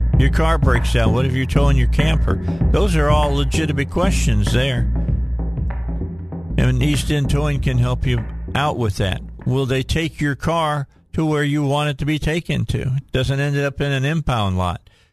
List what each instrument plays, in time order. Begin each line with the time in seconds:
0.02 cabasa
0.13 fm bass A#1, kick, low conga, cabasa
0.32 cabasa
0.62 fm bass A#1, kick, low conga, cabasa
0.75 finger snap, cabasa
0.94 cabasa
1.06 fm bass F2, low conga
1.25 cabasa
1.38 cabasa
1.55 fm bass A#1, low conga, cabasa
1.87 cabasa
1.99 fm bass A#1, finger snap, low conga, cabasa
2.18 cabasa
2.30 fm bass F2
2.48 low conga, cabasa
2.61 fm bass A#1, kick, low conga, cabasa
2.79 closed hi-hat, cabasa
3.10 fm bass A#1, kick, closed hi-hat, low conga, cabasa
3.23 finger snap, cabasa
3.42 cabasa
3.54 fm bass F2, low conga
3.72 closed hi-hat, cabasa
3.86 cabasa
4.03 fm bass A#1, closed hi-hat, low conga, cabasa
4.34 closed hi-hat, cabasa
4.46 fm bass A#1, finger snap, low conga, cabasa
4.65 closed hi-hat, cabasa
4.77 fm bass A#1
4.95 closed hi-hat, low conga, cabasa
5.08 fm bass A#1, kick, cabasa
5.27 closed hi-hat, cabasa
5.39 low conga
5.57 fm bass A#1, kick, closed hi-hat, cabasa
5.70 finger snap, cabasa
5.88 low conga, cabasa
6.01 fm bass F2
6.19 closed hi-hat, cabasa
6.32 low conga, cabasa
6.50 fm bass A#1, closed hi-hat, cabasa
6.81 closed hi-hat, low conga, cabasa
6.94 fm bass A#1, finger snap, cabasa
7.12 closed hi-hat, cabasa
7.25 fm bass A#1, low conga
7.43 closed hi-hat, cabasa
7.56 fm bass A#1, kick, cabasa
7.74 closed hi-hat, low conga, cabasa
8.05 fm bass A#1, kick, closed hi-hat, cabasa
8.18 finger snap, low conga, cabasa
8.36 cabasa
8.48 fm bass F2
8.66 closed hi-hat, low conga, cabasa
8.80 cabasa
8.97 fm bass A#1, closed hi-hat, cabasa
9.11 low conga
9.29 closed hi-hat, cabasa
9.41 fm bass A#1, finger snap, cabasa
9.59 closed hi-hat, low conga, cabasa
9.72 fm bass A#1
9.90 closed hi-hat, cabasa
10.03 fm bass A#1, kick, low conga, cabasa
10.21 closed hi-hat, cabasa
10.52 fm bass A#1, kick, closed hi-hat, low conga, cabasa
10.65 finger snap, cabasa
10.83 closed hi-hat, cabasa
10.96 fm bass F2, low conga
11.14 closed hi-hat, cabasa
11.28 cabasa
11.45 fm bass A#1, closed hi-hat, low conga, cabasa
11.76 closed hi-hat, cabasa
11.89 fm bass A#1, finger snap, low conga, cabasa
12.07 closed hi-hat, cabasa
12.20 fm bass F2
12.38 closed hi-hat, low conga, cabasa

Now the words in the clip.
Your car breaks down. What if you're towing your camper? Those are all legitimate questions there. And East End Towing can help you out with that. Will they take your car to where you want it to be taken to? It doesn't end up in an impound lot.